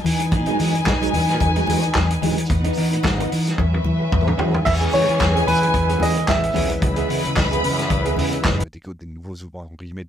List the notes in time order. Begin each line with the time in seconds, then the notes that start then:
0.04 E3 D#4 B4 G#5, open hi-hat, high conga
0.19 muted clean electric guitar stroke, closed hi-hat
0.31 muted clean electric guitar stroke, kick, closed hi-hat, muted conga
0.46 F#3 G#3 D#4, closed hi-hat
0.59 E3 F#3 G#3 D#4, open hi-hat, muted conga
0.74 muted clean electric guitar stroke, closed hi-hat
0.85 B1, muted clean electric guitar stroke, kick, snare, clap, high conga
1.01 F#3 G#3 D#4, closed hi-hat
1.13 E3, muted clean electric guitar stroke, open hi-hat, low conga
1.29 muted clean electric guitar stroke, snare, closed hi-hat
1.40 E2, muted clean electric guitar stroke, kick, closed hi-hat, muted conga
1.56 F#3 G#3 D#4, closed hi-hat
1.67 E3 F#3 G#3 D#4, open hi-hat, muted conga, low conga
1.83 muted clean electric guitar stroke, closed hi-hat
1.95 E2, muted clean electric guitar stroke, kick, snare, clap, high conga
2.11 muted clean electric guitar stroke, closed hi-hat
2.22 E3 F#3 G#3 D#4, open hi-hat, high conga
2.38 muted clean electric guitar stroke, closed hi-hat
2.48 E2 D#4 B4 F#5, muted clean electric guitar stroke, kick, closed hi-hat, muted conga
2.64 E3 B3 D#4, closed hi-hat
2.77 E3 B3 D#4, open hi-hat, muted conga
2.91 muted clean electric guitar stroke, closed hi-hat
3.03 G#1, muted clean electric guitar stroke, kick, snare, clap, high conga
3.18 E3 B3 D#4, closed hi-hat
3.30 E3, muted clean electric guitar stroke, open hi-hat
3.45 muted clean electric guitar stroke, snare, closed hi-hat
3.57 E2 C#4 B4 E5, muted clean electric guitar stroke, kick, high tom, muted conga
3.73 muted clean electric guitar stroke, high tom
3.84 E3, muted conga, low conga
3.99 muted clean electric guitar stroke
4.11 E2, muted clean electric guitar stroke, kick, mid tom, high conga
4.26 muted clean electric guitar stroke, mid tom
4.38 E3 C#4 F#4 G#4, floor tom, high conga
4.54 muted clean electric guitar stroke, floor tom
4.64 E2 C#3 E3 G#3 B3 E4 G#4 E5 G#5, muted clean electric guitar stroke, kick, crash, muted conga
4.80 B3 C#4 G#4, closed hi-hat
4.92 E3 B3 C#4 G#4 C#5, open hi-hat, muted conga
5.08 E3, muted clean electric guitar stroke, closed hi-hat
5.19 E2, muted clean electric guitar stroke, kick, snare, clap, high conga
5.35 B3 C#4 G#4, closed hi-hat
5.46 E3 B4, muted clean electric guitar stroke, open hi-hat, low conga
5.62 muted clean electric guitar stroke, closed hi-hat
5.73 E2, muted clean electric guitar stroke, kick, closed hi-hat, muted conga
5.88 B3 C#4 G#4, closed hi-hat
6.00 E3 B3 C#4 G#4 D#5, open hi-hat, muted conga, low conga
6.15 muted clean electric guitar stroke, closed hi-hat
6.27 A1 E5, muted clean electric guitar stroke, kick, snare, clap, high conga
6.42 muted clean electric guitar stroke, closed hi-hat
6.54 B1 B3 C#4 G#4, open hi-hat, high conga
6.69 muted clean electric guitar stroke, closed hi-hat
6.81 C#2 B4 B5, muted clean electric guitar stroke, kick, closed hi-hat, muted conga
6.96 B3 E4 G#4, closed hi-hat
7.08 C#3 B3 E4 G#4, open hi-hat, muted conga
7.24 C#3, muted clean electric guitar stroke, closed hi-hat
7.36 C#2, muted clean electric guitar stroke, kick, snare, clap, high conga
7.51 B3 E4 G#4, closed hi-hat
7.63 C#3, muted clean electric guitar stroke, open hi-hat
7.79 muted clean electric guitar stroke, snare, closed hi-hat
7.90 C#2, muted clean electric guitar stroke, kick, closed hi-hat, muted conga
8.05 B3 E4 G#4, closed hi-hat
8.17 C#3 B3 E4 G#4, open hi-hat, muted conga, low conga
8.33 muted clean electric guitar stroke, closed hi-hat
8.45 F#1, muted clean electric guitar stroke, kick, snare, clap, high conga
8.60 muted clean electric guitar stroke, closed hi-hat